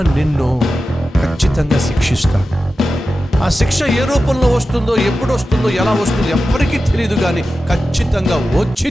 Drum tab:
CC |----------------|----------------|----------------|x---------------|
HH |o---o---o---o---|o---o---o---o---|o---o-----------|--x-x-x-x-x-x-x-|
SD |----o-------o---|----o-------o---|----o---oooooooo|----o-------o---|
BD |o-------o-o---o-|o-------o-o---o-|o-------o-------|o-------o-----o-|